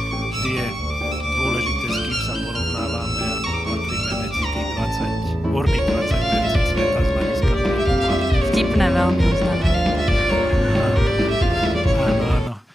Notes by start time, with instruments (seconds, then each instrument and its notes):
Already playing: double bass A1
0.00 violin D6
0.11 nylon-string guitar A3 C#4 G4, violin C#6
0.22 violin D6
0.33 double bass G1, violin E6
0.45 violin D6
0.56 nylon-string guitar A#3 D4 G4, violin C#6
0.78 double bass D2
0.90 violin D6
1.01 nylon-string guitar A#3 D4 G4
1.12 violin E6
1.21 double bass D2, violin D6
1.45 nylon-string guitar A3 D4 F4
1.66 double bass C#2, violin C#6
1.77 violin D6
1.88 double bass A1, nylon-string guitar A3 D4 F4, violin F6
1.99 violin G6
2.11 double bass A1, violin F6
2.20 violin E6
2.33 nylon-string guitar A3 C#4 E4, violin G6
2.55 double bass E2, violin F6
2.77 nylon-string guitar A3 C#4 E4, violin E6
2.88 violin F6
2.99 double bass A1, violin E6
3.20 nylon-string guitar A3 C#4 G4
3.44 double bass E2, violin A#5 C#6
3.49 violin C#6
3.54 violin D6
3.66 nylon-string guitar A3 C#4 E4, violin C#6
3.78 violin D6
3.89 double bass G1, violin E6
4.00 violin F6
4.10 nylon-string guitar A#3 D4 G4, violin E6
4.32 double bass D2, violin D6
4.45 violin A#5
4.54 nylon-string guitar A#3 D4 G4, violin A#5
4.77 double bass A1, violin A5
5.00 nylon-string guitar A3 C#4 E4
5.22 double bass E2
5.44 nylon-string guitar A3 C#4 E4
5.65 double bass D2, clarinet F4, violin A#4, kick
5.79 violin C#5
5.88 nylon-string guitar A3 D4 F4, snare
6.02 violin D5
6.11 double bass A1, violin E5, kick
6.22 violin F5
6.33 nylon-string guitar A3 D4 F4, snare
6.43 violin E5
6.55 double bass D2, violin D5, kick
6.76 nylon-string guitar A3 D4 F4, violin C#5, snare
6.99 double bass C#2, violin C#5, kick
7.19 nylon-string guitar A3 D4 F4, snare
7.42 double bass A#1, clarinet G4, violin A#4, kick
7.55 violin D5
7.64 nylon-string guitar A#3 D4 F4, snare
7.78 violin E5
7.87 double bass F2, violin F5, kick
7.99 violin F5
8.09 nylon-string guitar A#3 D4 F4, violin E5, snare
8.20 violin E5
8.30 double bass A#1, violin D5, kick
8.41 violin C#5
8.53 nylon-string guitar A#3 D4 F4, snare
8.63 violin D5
8.75 double bass F2, violin C#5, kick, snare
8.87 snare
8.98 nylon-string guitar A#3 D4 F4, snare
9.09 snare
9.19 double bass G1, clarinet F4, violin A#4, kick, splash
9.31 violin C#5
9.41 nylon-string guitar A#3 D4 G4, snare
9.52 violin D5
9.63 double bass D2, violin E5, kick
9.74 violin F5
9.86 nylon-string guitar A#3 D4 G4, snare
9.96 violin E5
10.08 double bass G1, violin D5, kick
10.29 nylon-string guitar A#3 D4 A#4, violin C#5, snare
10.51 double bass G#1, violin C#5, kick
10.74 nylon-string guitar A#3 D4 G4, snare
10.96 double bass A1, clarinet G4, violin A#4, kick
11.07 violin D5
11.18 nylon-string guitar A3 C#4 E4, snare
11.30 violin E5
11.41 double bass E2, clarinet F4, violin F5, kick
11.52 violin F5
11.61 nylon-string guitar A3 C#4 E4, violin E5, snare
11.75 violin D5, snare
11.85 double bass A1, clarinet E4, violin C#5, kick
11.97 violin C#5
12.06 nylon-string guitar A3 C#4 G4, snare
12.21 violin A#4
12.30 double bass C#2, violin A4, kick